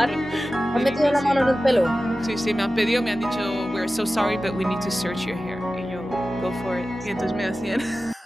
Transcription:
0.00 1.37 F#1 medium
0.00 1.37 F#2 medium
0.00 1.42 C#3 medium
0.00 1.19 F#3 medium
0.00 1.42 A#3 medium
0.00 0.97 D#4 medium
0.00 0.21 G#4 medium
0.00 1.42 C#5 medium
0.00 1.41 F#5 medium
0.00 1.42 A#5 medium
0.00 0.54 C#6 loud
0.00 0.48 D#6 medium
0.00 0.48 F#6 medium
0.00 0.51 A#6 loud
0.07 0.52 D#4 medium
0.07 0.44 F#4 medium
0.33 0.66 G#4 medium
0.50 0.97 A#3 medium
0.50 1.40 G#6 loud
0.54 0.88 F#4 medium
0.54 1.37 G#5 medium
0.54 1.37 C#6 medium
0.54 1.37 E6 medium
0.75 1.09 G#4 medium
0.96 1.40 C#4 medium
0.96 1.32 D#4 medium
1.19 1.40 F#3 medium
1.40 4.16 F#1 medium
1.40 4.17 F#2 medium
1.40 2.31 A#3 medium
1.40 1.82 F#5 medium
1.40 1.83 B5 medium
1.40 1.83 D#6 medium
1.40 1.85 F#6 loud
1.63 1.99 D#3 medium
1.85 2.23 F#3 medium
1.85 3.23 F5 medium
1.85 3.23 A#5 medium
1.85 3.22 C#6 medium
1.85 3.26 F6 loud
2.09 2.46 A#3 medium
2.32 3.29 A#3 medium
2.32 2.70 D#4 medium
2.55 2.93 F#4 medium
2.78 3.16 D#4 medium
2.99 3.38 F#4 medium
3.23 3.63 D#4 medium
3.23 4.15 D#5 medium
3.23 4.15 G#5 medium
3.23 4.15 B5 medium
3.23 4.18 D#6 loud
3.27 3.76 B3 medium
3.48 3.87 F#4 medium
3.72 4.23 A#3 medium
3.72 4.10 D#4 medium
3.96 4.20 F#3 soft
4.18 6.08 B1 medium
4.18 5.16 G#3 medium
4.18 4.62 C#5 medium
4.18 4.62 F#5 medium
4.18 4.63 A#5 medium
4.18 4.65 C#6 loud
4.42 4.80 F#2 medium
4.64 5.04 F#3 medium
4.64 5.58 D#5 medium
4.64 5.58 G#5 medium
4.64 5.58 B5 medium
4.64 5.61 D#6 loud
4.89 5.28 B3 medium
5.12 6.11 F#3 medium
5.12 5.52 C#4 medium
5.37 5.77 F#4 medium
5.61 6.02 C#4 medium
5.61 6.09 C#5 medium
5.61 6.09 F#5 medium
5.61 6.09 A#5 medium
5.61 6.12 C#6 medium
5.87 6.13 F#4 medium
6.11 7.15 B1 medium
6.11 7.18 B3 medium
6.11 7.14 G#4 medium
6.11 7.14 C#5 medium
6.11 7.14 E5 medium
6.11 7.17 G#5 loud
6.38 6.80 F#2 soft
6.64 7.07 F#3 soft
6.92 7.18 B3 soft
7.13 8.13 F#2 medium
7.13 8.13 G#3 soft
7.13 8.13 A#3 soft
7.13 8.13 A#3 medium
7.13 8.13 C#4 soft
7.13 8.13 D#4 soft
7.13 8.13 F#5 medium
7.17 8.13 F#1 medium
7.17 8.13 F#4 medium
7.17 8.13 B4 medium
7.17 8.13 D#5 medium

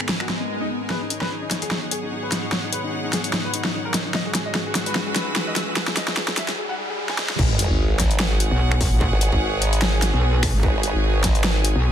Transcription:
0.00 0.87 G#2 medium
0.00 0.87 D#3 medium
0.00 0.90 G#3 medium
0.00 0.87 B3 medium
0.00 0.86 C#4 medium
0.00 1.89 A#4 medium
0.00 1.64 D#5 medium
0.00 2.21 G#5 medium
0.09 0.15 B3 medium
0.09 snare loud
0.09 swell medium
0.20 0.25 F#4 medium
0.20 finger snap medium
0.29 0.35 B3 medium
0.29 snare medium
0.40 0.45 B3 medium
0.50 0.56 B3 medium
0.61 0.66 D#4 medium
0.70 0.76 B3 medium
0.81 0.86 B3 medium
0.90 4.11 G#2 medium
0.90 4.11 D#3 medium
0.90 4.11 F#3 medium
0.90 4.11 B3 medium
0.90 5.10 G#4 medium
0.90 0.96 B4 medium
0.90 snare soft
0.90 riser medium
1.01 1.06 D#4 medium
1.10 1.16 D#4 medium
1.10 5.45 C#5 medium
1.10 closed hi-hat medium
1.21 1.26 B4 medium
1.21 snare soft
1.31 1.37 D#4 medium
1.42 1.47 D#4 medium
1.51 1.57 D#4 medium
1.51 snare soft
1.51 closed hi-hat medium
1.58 5.14 F#5 medium
1.62 1.67 G#4 medium
1.62 closed hi-hat soft
1.71 1.77 D#4 medium
1.71 snare soft
1.82 1.87 D#4 medium
1.91 1.97 G#4 medium
1.91 closed hi-hat medium
2.03 2.08 D#4 medium
2.12 2.18 D#4 medium
2.23 2.28 B4 medium
2.32 2.38 D#4 medium
2.32 snare medium
2.32 closed hi-hat medium
2.43 2.48 D#4 medium
2.52 snare medium
2.63 2.68 D#4 medium
2.72 2.78 B4 medium
2.72 closed hi-hat medium
2.84 2.89 D#4 medium
2.93 2.99 D#4 medium
3.04 3.09 D#4 medium
3.13 3.19 G#4 medium
3.13 snare medium
3.13 closed hi-hat medium
3.24 3.29 D#4 medium
3.24 closed hi-hat soft
3.33 3.39 D#4 medium
3.33 snare medium
3.45 3.49 B4 medium
3.54 3.60 D#4 medium
3.54 closed hi-hat medium
3.65 3.70 D#4 medium
3.65 snare medium
3.74 3.80 D#4 medium
3.85 3.90 A#4 medium
3.94 4.00 D#4 medium
3.94 snare medium
3.94 closed hi-hat medium
4.05 4.10 D#4 medium
4.14 6.55 G#2 medium
4.14 6.55 E3 medium
4.14 6.58 G#3 medium
4.14 6.55 C#4 medium
4.14 6.55 D#4 medium
4.14 4.20 D#5 loud
4.14 snare medium
4.22 6.58 F#4 medium
4.22 4.31 G#4 medium
4.35 4.41 G#4 medium
4.35 snare medium
4.35 closed hi-hat medium
4.46 4.51 D#5 medium
4.55 4.61 G#4 medium
4.55 snare medium
4.61 6.58 B4 medium
4.66 4.71 G#4 medium
4.75 4.81 G#4 medium
4.75 6.58 E6 medium
4.75 snare medium
4.75 closed hi-hat medium
4.86 4.91 B4 medium
4.86 closed hi-hat soft
4.95 5.02 G#4 medium
4.95 snare medium
5.07 5.12 G#4 medium
5.16 5.22 B4 medium
5.16 snare medium
5.16 closed hi-hat medium
5.27 5.32 G#4 medium
5.36 5.42 G#4 medium
5.36 snare medium
5.47 5.52 D#5 medium
5.56 5.62 G#4 medium
5.56 snare medium
5.56 closed hi-hat medium
5.67 5.72 G#4 medium
5.77 snare medium
5.88 5.93 G#4 medium
5.88 snare medium
5.97 6.03 D#5 medium
5.97 snare medium
5.97 closed hi-hat medium
6.08 6.13 G#4 medium
6.08 snare medium
6.17 6.23 G#4 medium
6.17 snare loud
6.28 6.33 G#4 medium
6.28 snare medium
6.37 6.43 E5 medium
6.37 snare medium
6.37 closed hi-hat medium
6.48 6.54 G#4 medium
6.48 snare medium
6.48 closed hi-hat soft
6.58 6.64 G#4 medium
6.69 6.74 F#5 medium
6.78 6.84 G#4 medium
6.89 6.94 G#4 medium
6.98 7.04 G#4 medium
7.09 7.14 G#5 medium
7.09 snare medium
7.19 7.25 G#4 medium
7.19 snare medium
7.30 7.35 G#4 medium
7.30 snare medium
7.39 7.68 G#1 medium
7.39 11.91 G#3 medium
7.39 11.91 D#4 medium
7.39 11.91 F#4 medium
7.39 11.91 G#4 medium
7.39 11.91 B4 medium
7.39 kick loud
7.39 crash loud
7.39 sub drop medium
7.47 11.91 C#5 medium
7.59 closed hi-hat medium
7.70 8.49 G#1 medium
8.00 10.86 F#5 medium
8.00 kick medium
8.00 snare medium
8.00 closed hi-hat medium
8.11 closed hi-hat soft
8.20 snare loud
8.40 closed hi-hat medium
8.51 8.90 B1 medium
8.72 finger snap medium
8.81 kick loud
8.81 open hi-hat loud
8.92 9.10 A#1 loud
9.01 kick loud
9.12 9.31 G#1 loud
9.21 closed hi-hat medium
9.32 10.12 G#1 medium
9.32 kick medium
9.62 closed hi-hat medium
9.73 closed hi-hat soft
9.82 snare loud
10.02 snare medium
10.02 closed hi-hat medium
10.14 10.52 B1 medium
10.43 finger snap medium
10.43 kick loud
10.43 open hi-hat loud
10.54 10.62 G#1 loud
10.63 10.93 G#1 medium
10.63 kick loud
10.74 11.91 G#5 loud
10.83 closed hi-hat medium
10.95 11.74 G#1 loud
11.24 kick medium
11.24 snare medium
11.24 closed hi-hat medium
11.35 closed hi-hat soft
11.44 snare loud
11.65 closed hi-hat medium
11.76 11.91 B1 medium

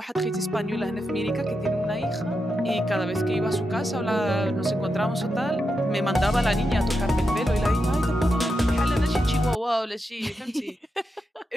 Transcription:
0.15 1.64 D#2 medium
0.15 1.64 A#2 medium
0.15 0.52 D#3 medium
0.15 1.64 F#3 medium
0.15 0.50 F#4 loud
0.34 1.28 F#3 medium
0.53 1.26 D#3 medium
0.53 0.79 G#4 medium
0.72 1.65 A#3 medium
0.81 1.07 A#4 medium
1.09 1.65 D#4 medium
1.09 1.27 A#4 medium
1.28 1.65 D#3 medium
1.28 1.45 C#5 medium
1.47 1.65 D#5 medium
1.65 2.01 A#2 medium
1.65 3.14 A#2 medium
1.65 3.14 F3 medium
1.65 3.14 D#4 medium
1.65 2.01 D#5 loud
1.84 2.78 D#3 medium
2.02 2.77 A#2 medium
2.02 2.29 F5 medium
2.21 3.15 F3 medium
2.31 2.48 C#5 medium
2.50 2.67 D#5 medium
2.59 3.15 A#3 medium
2.68 2.77 F5 medium
2.78 3.15 A#2 medium
2.78 2.95 D#5 medium
2.96 3.15 D#4 medium
3.15 3.51 G#2 medium
3.15 4.64 G#2 medium
3.15 4.64 F#3 medium
3.15 4.64 B3 medium
3.15 3.51 F#4 loud
3.34 4.28 D#3 medium
3.53 4.27 G#2 medium
3.53 3.79 G#4 medium
3.71 4.65 F#3 medium
3.81 4.07 A#4 medium
4.09 4.65 G#3 medium
4.09 4.27 A#4 medium
4.28 4.65 G#2 medium
4.28 4.45 C#5 medium
4.46 4.65 B3 medium
4.65 6.14 C#3 medium
4.65 5.02 C#3 loud
4.65 6.14 G#3 medium
4.65 6.14 F4 medium
4.65 5.01 D#5 loud
4.84 5.78 F3 medium
5.03 5.77 C#3 medium
5.03 5.29 F5 medium
5.21 6.15 G#3 medium
5.31 5.48 C#5 medium
5.50 5.67 D#5 medium
5.59 6.15 C#4 medium
5.68 5.77 F5 medium
5.78 6.15 C#3 medium
5.78 5.95 C#5 medium
5.97 6.15 C#5 medium
6.15 6.69 D#1 loud
6.15 7.64 D#3 medium
6.15 6.52 D#3 loud
6.15 9.12 A#3 medium
6.15 7.64 F#4 medium
6.15 6.51 F#5 loud
6.15 kick loud
6.15 closed hi-hat medium
6.15 crash loud
6.25 closed hi-hat medium
6.34 7.28 F#3 medium
6.34 closed hi-hat medium
6.44 closed hi-hat medium
6.53 7.27 D#3 medium
6.53 6.79 G#5 medium
6.53 closed hi-hat medium
6.72 7.08 C#1 loud
6.72 7.66 A#3 medium
6.72 kick loud
6.81 7.07 A#5 medium
6.81 closed hi-hat medium
6.90 snare loud
6.90 closed hi-hat medium
7.00 closed hi-hat medium
7.09 7.27 D#1 loud
7.09 7.65 D#4 medium
7.09 7.27 A#5 medium
7.09 kick loud
7.09 closed hi-hat medium
7.18 kick loud
7.18 closed hi-hat medium
7.28 7.65 D#3 medium
7.28 7.45 C#6 medium
7.28 closed hi-hat medium
7.37 closed hi-hat medium
7.47 7.65 D#1 loud
7.47 7.65 D#5 medium
7.47 kick loud
7.47 closed hi-hat medium
7.56 closed hi-hat medium
7.65 8.19 A#1 loud
7.65 8.01 A#2 loud
7.65 9.14 F4 medium
7.65 9.14 D#5 loud
7.65 8.01 D#6 loud
7.65 kick loud
7.65 closed hi-hat medium
7.75 closed hi-hat medium
7.84 8.78 D#3 medium
7.84 closed hi-hat medium
7.94 closed hi-hat medium
8.03 8.77 A#2 medium
8.03 8.29 F6 medium
8.03 closed hi-hat medium
8.22 8.40 A#1 loud
8.22 9.15 F3 medium
8.22 kick loud
8.22 open hi-hat medium
8.31 8.48 C#6 medium
8.31 closed hi-hat medium
8.40 snare loud
8.40 closed hi-hat medium
8.50 8.67 D#6 medium
8.50 closed hi-hat medium
8.59 8.95 A#1 loud
8.59 9.15 A#3 medium
8.59 kick loud
8.59 snare loud
8.59 closed hi-hat medium
8.68 8.77 F6 medium
8.68 kick loud
8.68 closed hi-hat medium
8.78 9.15 A#2 medium
8.78 8.95 D#6 medium
8.78 closed hi-hat medium
8.87 closed hi-hat medium
8.97 9.15 A#1 loud
8.97 9.15 D#4 medium
8.97 kick loud
8.97 closed hi-hat medium
9.06 closed hi-hat medium
9.15 9.51 G#1 loud
9.15 9.52 G#2 medium
9.15 9.55 G#3 medium
9.15 9.55 F#4 medium
9.15 9.55 B4 medium
9.15 9.50 F#5 loud
9.15 kick loud
9.15 closed hi-hat medium
9.25 closed hi-hat medium
9.34 9.55 D#3 medium
9.34 closed hi-hat medium
9.43 closed hi-hat medium

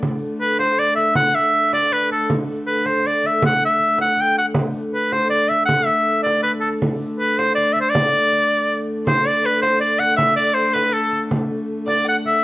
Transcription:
0.03 4.56 D3 medium
0.03 4.55 A3 medium
0.03 frame drum medium
0.23 frame drum soft
0.41 0.58 B4 medium
0.59 0.81 C5 medium
0.59 frame drum medium
0.79 0.95 D5 medium
0.79 frame drum soft
0.96 1.14 E5 medium
0.96 frame drum soft
1.15 1.37 F#5 loud
1.15 frame drum medium
1.34 1.73 E5 medium
1.34 frame drum soft
1.73 1.94 D5 medium
1.73 frame drum medium
1.92 2.11 B4 medium
1.92 frame drum soft
2.11 2.29 A4 medium
2.11 frame drum soft
2.30 frame drum medium
2.48 frame drum soft
2.67 2.87 B4 medium
2.86 3.08 C5 medium
2.86 frame drum medium
3.04 3.28 D5 medium
3.04 frame drum soft
3.24 3.44 E5 medium
3.24 frame drum soft
3.42 3.62 F#5 medium
3.42 frame drum medium
3.61 frame drum soft
3.65 3.98 E5 medium
3.80 frame drum soft
3.98 4.22 F#5 medium
3.98 frame drum medium
4.17 4.38 G5 medium
4.17 frame drum soft
4.38 4.46 F#5 medium
4.54 9.08 D3 medium
4.54 9.07 A3 medium
4.54 frame drum medium
4.74 frame drum soft
4.94 5.14 B4 medium
5.12 5.29 C5 medium
5.12 frame drum medium
5.30 5.50 D5 medium
5.30 frame drum soft
5.49 5.65 E5 medium
5.49 frame drum soft
5.66 5.87 F#5 loud
5.66 frame drum medium
5.85 6.22 E5 loud
5.85 frame drum soft
6.23 6.41 D5 medium
6.23 frame drum medium
6.43 6.52 B4 medium
6.43 frame drum soft
6.60 6.69 A4 medium
6.60 frame drum soft
6.82 frame drum medium
7.02 frame drum soft
7.20 7.40 B4 medium
7.38 7.55 C5 medium
7.38 frame drum medium
7.55 7.75 D5 medium
7.55 frame drum soft
7.73 7.80 E5 medium
7.73 frame drum soft
7.81 7.92 C5 medium
7.90 8.86 D5 medium
7.95 frame drum medium
8.14 frame drum soft
8.32 frame drum soft
9.06 12.44 D3 medium
9.06 12.44 A3 medium
9.06 9.26 C5 medium
9.06 9.29 C5 medium
9.06 frame drum medium
9.25 9.42 D5 medium
9.25 9.47 D5 medium
9.42 9.60 B4 medium
9.42 9.61 B4 medium
9.62 9.79 C5 medium
9.62 9.80 C5 medium
9.62 frame drum medium
9.80 10.00 D5 medium
9.80 10.01 D5 medium
9.98 10.18 F#5 medium
9.98 10.16 F#5 loud
9.98 frame drum soft
10.16 10.38 E5 medium
10.16 10.35 E5 loud
10.16 frame drum medium
10.36 10.56 D5 medium
10.54 10.75 C5 medium
10.54 10.74 C5 medium
10.73 10.95 B4 medium
10.73 frame drum medium
10.93 11.22 A4 medium
11.12 frame drum soft
11.31 frame drum medium
11.86 12.06 D5 medium
11.86 12.05 D5 medium
11.86 frame drum medium
12.05 12.44 F#5 medium
12.05 12.16 F#5 medium
12.25 12.43 E5 medium
12.25 frame drum soft

